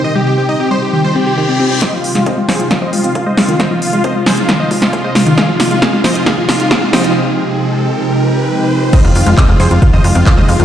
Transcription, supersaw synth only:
\new Staff \with { instrumentName = "Supersaw synth" } { \time 4/4 \key f \minor \tempo 4 = 135 ees''16 g'16 g'16 g'16 ees''16 g'16 c''16 g'16 g'16 c''16 g'16 g'16 g'16 g'16 g'16 g'16 | <c'' ees''>16 f'16 f'16 f'16 <c'' ees''>16 f'16 <aes' c''>16 f'16 f'16 <c'' ees''>16 f'16 f'16 f'16 <c'' ees''>16 f'16 f'16 | <c'' ees''>16 f'16 f'16 f'16 <c'' ees''>16 f'16 <aes' c''>16 f'16 f'16 <c'' ees''>16 f'16 f'16 f'16 <c'' ees''>16 f'16 f'16 | <aes' f''>16 f'16 f'16 f'16 <aes' f''>16 f'16 <c'' ees''>16 f'16 <aes' f''>16 f'16 f'16 f'16 <aes' f''>16 f'16 <c'' ees''>16 f'16 |
r1 | <c'' ees''>16 f'16 f'16 f'16 <c'' ees''>16 f'16 <aes' c''>16 f'16 f'16 <c'' ees''>16 f'16 f'16 f'16 <c'' ees''>16 f'16 f'16 | }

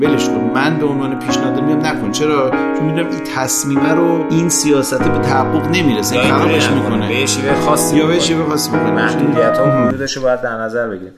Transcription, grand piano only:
\new Staff \with { instrumentName = "Grand piano" } { \time 4/4 \key b \major \tempo 4 = 97 <b, cis' dis' fis' ais'>4. r8 <b, cis' dis' fis' cis''>4. r8 | <cis' dis' gis' ais'>4. r8 <cis' dis' gis' a' ais'>4. r8 | <gis, b dis' fis' ais'>4. r8 <gis, b dis' fis' ais'>4. r8 | <e b dis' fis' gis'>4. r8 <e b dis' fis' ais'>4. r8 | }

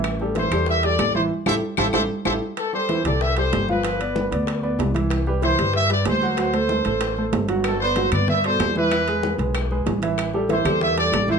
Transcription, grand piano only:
\new Staff \with { instrumentName = "Grand piano" } { \time 4/4 \key a \minor \tempo 4 = 189 <e e' e''>8 <g g' a'>8 <e e' e''>8 <g g' a'>4 <g g' a'>4 <e e' e''>8 | r8 <e' g' a'>8 r8 <e' g' a'>8 <e' g' a'>8 r8 <e' g' a'>8 r8 | r8 <g g' a'>8 <e e' e''>8 <g g' a'>4 <g g' a'>4 <f f' f''>8 | <f f' f''>8 <b b' d''>4 <b b' d''>4 <b b' d''>4 <e e' e''>8~ |
<e e' e''>8 <g g' b'>8 <e e' e''>8 <g g' b'>4 <g g' b'>4 <fis fis' fis''>8 | <fis fis' fis''>8 <a a' c''>4 <a a' c''>4 <a a' c''>4 <fis fis' fis''>8~ | <fis fis' fis''>8 <b b' d''>8 <fis fis' fis''>8 <b b' d''>4 <b, a' d''>4 <e e' e''>8 | <e e' e''>8 <gis gis' b'>4 <gis gis' b'>4 <gis gis' b'>4 <e e' e''>8~ |
<e e' e''>8 <g g' a'>8 <e e' e''>8 <g g' a'>4 <g g' a'>4 <e e' e''>8 | }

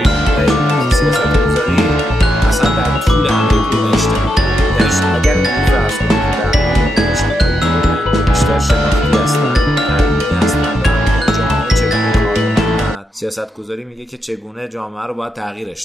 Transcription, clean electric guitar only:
\new Staff \with { instrumentName = "Clean electric guitar" } { \time 5/4 \key a \major \tempo 4 = 139 d''8 a'16 b'16 cis''8 a'16 cis''16 b'8 cis''16 b'16 a'8 b'16 cis''16 a'8 cis''16 a'16 | cis''8 a'16 b'16 cis''8 a'16 cis''16 b'8 cis''16 a'16 gis'8 b'16 cis''16 a'8 cis''16 a'16 | cis''8 a'16 b'16 cis''8 a'16 cis''16 b'8 cis''16 a'16 gis'8 b'16 cis''16 a'8 cis''16 a'16 | d''8 b'16 cis''16 d''8 b'16 d''16 b'8 cis''16 a'16 gis'8 b'16 d''16 b'8 d''16 b'16 |
d''8 a'16 b'16 cis''8 a'16 cis''16 b'8 cis''16 b'16 a'8 b'16 cis''16 a'8 cis''16 a'16 | cis''8 a'16 b'16 cis''8 a'16 cis''16 b'8 cis''16 a'16 gis'8 b'16 cis''16 a'8 cis''16 a'16 | }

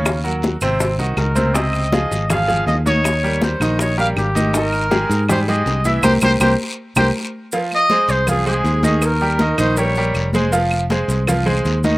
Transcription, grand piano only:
\new Staff \with { instrumentName = "Grand piano" } { \time 4/4 \key f \minor \tempo 4 = 160 <des des' des''>8 <ges ges' bes'>4 <c c' c''>4 <ees ees' ges'>4 <c c' c''>8 | <c c' c''>4 <f f' aes'>4 <f f' aes'>8 <f f' aes'>4 <ees ees' ees''>8~ | <ees ees' ees''>8 <g g' bes'>4 <ees ees' ees''>4 <g g' bes'>4 <ees ees' ees''>8 | <ees ees' ees''>4 <aes g' aes'>4 <g g' aes'>8 <aes g' aes'>4 <e e' e''>8 |
<g' bes' c''>8 <g' bes' c''>8 <g' bes' c''>8 r4 <g' bes' c''>8 r4 | <f f' f''>4 <aes aes' c''>4 <f f' f''>8 <aes aes' c''>4 <ees ees' ees''>8~ | <ees ees' ees''>8 <g g' bes'>8 <ees ees' ees''>8 <ees ees' ees''>8 <g g' bes'>8 <g g' bes'>4 <aes aes' c''>8 | <f f' f''>4 <aes aes' c''>4 <f f' f''>8 <aes aes' c''>4 <ees ees' ees''>8 | }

